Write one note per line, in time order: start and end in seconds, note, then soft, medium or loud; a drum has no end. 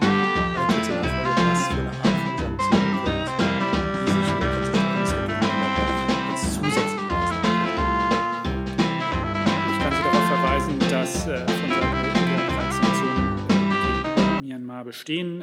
0.01 0.22 G2 medium
0.01 0.22 D3 medium
0.01 0.22 G3 loud
0.01 0.22 B3 medium
0.01 0.59 G4 loud
0.01 0.22 G4 medium
0.01 snare loud
0.01 hi-hat pedal medium
0.22 0.36 B3 medium
0.22 0.35 G4 medium
0.22 snare soft
0.35 0.56 F2 medium
0.35 1.01 F2 medium
0.35 kick loud
0.35 snare soft
0.56 0.72 F4 loud
0.56 muted upright bass stroke medium
0.56 snare soft
0.69 0.89 E2 loud
0.69 0.89 F3 medium
0.69 0.90 A3 medium
0.69 0.90 C4 medium
0.69 0.92 E4 medium
0.69 0.89 F4 loud
0.69 snare loud
0.69 hi-hat pedal loud
0.90 1.04 C4 soft
0.90 1.02 D4 medium
0.90 1.03 F4 medium
0.90 snare soft
1.02 1.23 C2 medium
1.02 1.68 C3 medium
1.02 1.26 E4 medium
1.02 kick loud
1.02 snare soft
1.24 1.70 F4 loud
1.24 snare soft
1.30 snare soft
1.37 1.57 B1 medium
1.37 1.57 F3 medium
1.37 1.57 A3 medium
1.37 1.57 C4 loud
1.37 1.56 F4 loud
1.37 snare loud
1.37 hi-hat pedal medium
1.57 1.71 C4 medium
1.57 1.70 F4 medium
1.57 muted upright bass stroke medium
1.57 snare soft
1.70 1.91 C2 medium
1.70 2.35 C3 medium
1.70 kick loud
1.70 snare soft
1.92 snare soft
2.04 2.24 A#1 medium
2.04 2.24 E3 medium
2.04 2.24 G3 medium
2.04 2.25 C4 loud
2.04 2.24 E4 loud
2.04 snare loud
2.04 hi-hat pedal medium
2.25 2.38 C4 medium
2.25 2.37 E4 medium
2.25 snare soft
2.38 2.58 C2 medium
2.38 3.03 G2 medium
2.38 kick loud
2.38 snare soft
2.59 2.74 C5 loud
2.59 muted upright bass stroke medium
2.59 snare soft
2.71 2.92 E2 medium
2.71 2.92 E3 medium
2.71 2.92 G3 loud
2.71 2.92 C4 loud
2.71 2.91 E4 medium
2.71 2.94 A#4 medium
2.71 snare loud
2.71 hi-hat pedal medium
2.92 3.06 C4 medium
2.92 3.05 E4 medium
2.92 3.05 G4 medium
2.92 muted upright bass stroke medium
2.92 snare soft
3.05 3.26 G2 medium
3.05 3.71 C3 medium
3.05 3.29 D#4 medium
3.05 kick loud
3.05 snare soft
3.26 3.39 C4 loud
3.26 snare soft
3.39 3.60 F2 loud
3.39 3.59 E3 medium
3.39 3.60 G3 medium
3.39 3.60 A#3 loud
3.39 3.60 C4 medium
3.39 3.59 E4 medium
3.39 snare loud
3.39 hi-hat pedal medium
3.60 4.38 G3 loud
3.60 3.73 C4 medium
3.60 3.73 E4 medium
3.60 snare soft
3.67 snare soft
3.72 3.93 E2 medium
3.72 4.38 G2 medium
3.72 kick loud
3.72 snare medium
3.94 muted upright bass stroke medium
3.94 high tom medium
4.07 4.27 G2 medium
4.07 4.27 E3 medium
4.07 4.27 G3 medium
4.07 4.27 C4 medium
4.07 4.26 E4 medium
4.07 hi-hat pedal medium
4.07 mid tom medium
4.27 4.41 C4 medium
4.27 4.40 E4 medium
4.27 muted upright bass stroke medium
4.27 floor tom medium
4.40 4.79 C2 medium
4.40 5.06 C3 medium
4.40 4.76 G3 loud
4.40 kick loud
4.40 snare soft
4.51 snare soft
4.61 snare soft
4.74 4.96 E3 medium
4.74 5.07 E3 medium
4.74 5.07 G3 loud
4.74 5.07 C4 medium
4.74 5.08 E4 medium
4.74 snare loud
4.74 hi-hat pedal medium
4.95 5.27 G3 medium
4.95 muted upright bass stroke medium
4.95 snare soft
5.07 5.46 G1 medium
5.07 5.73 G2 medium
5.07 kick loud
5.07 snare soft
5.28 5.43 A3 medium
5.28 snare soft
5.42 5.62 E3 medium
5.42 5.62 G3 medium
5.42 6.40 C4 loud
5.42 5.62 C4 medium
5.42 5.62 E4 medium
5.42 snare loud
5.42 hi-hat pedal medium
5.62 5.76 C4 medium
5.62 5.75 E4 medium
5.62 muted upright bass stroke medium
5.62 snare soft
5.75 6.13 C2 medium
5.75 6.41 C3 medium
5.75 kick loud
5.75 snare soft
5.86 snare soft
5.96 snare soft
6.08 6.29 E3 medium
6.08 6.30 G3 medium
6.08 6.30 C4 medium
6.08 6.29 E4 medium
6.08 snare loud
6.08 hi-hat pedal medium
6.30 6.43 C4 soft
6.30 6.43 E4 medium
6.30 muted upright bass stroke medium
6.30 snare soft
6.42 6.81 G1 medium
6.42 6.76 A2 medium
6.42 kick loud
6.42 snare soft
6.63 6.99 A4 loud
6.63 snare soft
6.70 snare soft
6.77 7.09 G2 medium
6.77 snare loud
6.77 hi-hat pedal medium
6.97 7.12 G4 medium
6.97 muted upright bass stroke medium
6.97 snare soft
7.10 7.48 F2 medium
7.10 7.75 F2 medium
7.10 7.32 F4 loud
7.10 kick loud
7.10 snare soft
7.20 snare soft
7.31 7.45 E4 medium
7.31 snare soft
7.43 7.64 F3 medium
7.43 7.64 A3 medium
7.43 7.64 C4 medium
7.43 7.66 F4 loud
7.43 7.63 F4 loud
7.43 snare loud
7.43 hi-hat pedal medium
7.64 7.77 C4 medium
7.64 7.79 E4 medium
7.64 7.77 F4 medium
7.64 muted upright bass stroke medium
7.64 snare soft
7.71 snare soft
7.76 8.16 C2 medium
7.76 8.09 A2 medium
7.76 8.43 F4 loud
7.76 kick loud
7.76 snare soft
7.99 snare soft
8.11 8.43 A#2 medium
8.11 snare loud
8.11 hi-hat pedal medium
8.31 muted upright bass stroke medium
8.31 snare soft
8.45 8.83 C2 medium
8.45 9.10 C3 medium
8.45 kick loud
8.45 snare soft
8.66 snare soft
8.78 8.98 E3 medium
8.78 8.99 G3 medium
8.78 8.99 C4 medium
8.78 8.98 E4 medium
8.78 snare loud
8.78 hi-hat pedal medium
8.99 9.12 C4 medium
8.99 9.12 E4 medium
8.99 9.13 E4 loud
8.99 muted upright bass stroke medium
8.99 snare soft
9.06 snare soft
9.12 9.50 G1 medium
9.12 9.77 G2 medium
9.12 9.25 C4 medium
9.12 kick loud
9.12 snare soft
9.24 9.34 E4 medium
9.33 9.48 E4 medium
9.33 snare soft
9.40 snare soft
9.46 9.66 E3 medium
9.46 9.66 G3 medium
9.46 9.59 C4 loud
9.46 9.67 C4 medium
9.46 9.66 E4 medium
9.46 snare loud
9.46 hi-hat pedal medium
9.57 9.68 E4 loud
9.67 9.80 C4 medium
9.67 9.79 E4 medium
9.67 muted upright bass stroke medium
9.67 snare soft
9.79 10.18 F2 medium
9.79 10.45 F2 medium
9.79 9.90 C4 medium
9.79 kick loud
9.79 snare soft
9.90 10.03 E4 loud
9.90 snare soft
10.00 10.67 F4 loud
10.00 snare soft
10.13 10.46 F3 medium
10.13 10.46 A3 medium
10.13 10.46 C4 medium
10.13 10.46 F4 medium
10.13 snare loud
10.13 hi-hat pedal medium
10.34 muted upright bass stroke medium
10.34 snare soft
10.41 snare soft
10.47 10.85 C2 medium
10.47 11.12 C3 medium
10.47 kick loud
10.47 snare soft
10.68 snare soft
10.80 11.00 F3 medium
10.80 11.01 A3 medium
10.80 11.01 C4 loud
10.80 11.00 F4 loud
10.80 snare loud
10.80 hi-hat pedal medium
11.01 11.14 C4 medium
11.01 11.14 F4 medium
11.01 muted upright bass stroke medium
11.01 snare soft
11.14 11.53 F2 medium
11.14 11.79 F2 medium
11.14 kick loud
11.14 snare soft
11.35 snare soft
11.47 11.68 F3 medium
11.47 11.68 A3 medium
11.47 11.68 C4 medium
11.47 11.67 F4 loud
11.47 snare loud
11.47 hi-hat pedal medium
11.68 11.81 C4 medium
11.68 11.81 E4 loud
11.68 11.81 F4 medium
11.68 muted upright bass stroke medium
11.68 snare soft
11.75 snare soft
11.81 12.20 C2 medium
11.81 12.46 C3 medium
11.81 11.94 C4 medium
11.81 kick loud
11.81 snare soft
11.93 12.03 E4 loud
12.02 12.14 E4 medium
12.02 snare soft
12.09 snare soft
12.15 12.35 F3 medium
12.15 12.35 A3 medium
12.15 12.25 C4 loud
12.15 12.36 C4 medium
12.15 12.35 F4 loud
12.15 snare loud
12.15 hi-hat pedal medium
12.26 12.37 E4 medium
12.36 12.49 C4 soft
12.36 12.50 E4 medium
12.36 12.48 F4 medium
12.36 muted upright bass stroke medium
12.36 snare soft
12.49 12.87 C2 medium
12.49 13.14 C3 medium
12.49 12.61 C4 loud
12.49 kick loud
12.49 snare soft
12.59 12.73 E4 loud
12.59 snare soft
12.70 13.37 G4 loud
12.70 snare soft
12.82 13.02 E3 medium
12.82 13.03 G3 medium
12.82 13.03 C4 medium
12.82 13.02 E4 medium
12.82 snare loud
12.82 hi-hat pedal loud
13.03 13.16 C4 medium
13.03 13.16 E4 medium
13.03 muted upright bass stroke medium
13.03 snare soft
13.10 snare soft
13.16 13.54 G1 medium
13.16 13.81 G2 medium
13.16 kick loud
13.16 snare soft
13.37 snare soft
13.49 13.70 E3 medium
13.49 13.70 G3 medium
13.49 13.70 C4 medium
13.49 13.70 E4 loud
13.49 snare loud
13.49 hi-hat pedal medium
13.70 13.84 C4 medium
13.70 13.83 E4 medium
13.70 14.03 G4 loud
13.70 muted upright bass stroke medium
13.70 snare soft
13.83 13.98 C2 medium
13.83 14.40 C3 medium
13.83 kick loud
13.83 snare soft
13.93 snare soft
14.04 14.40 D#4 medium
14.04 snare soft
14.17 14.35 C2 medium
14.17 14.37 E3 medium
14.17 14.37 G3 loud
14.17 14.37 C4 medium
14.17 14.37 E4 medium
14.17 snare loud
14.17 hi-hat pedal medium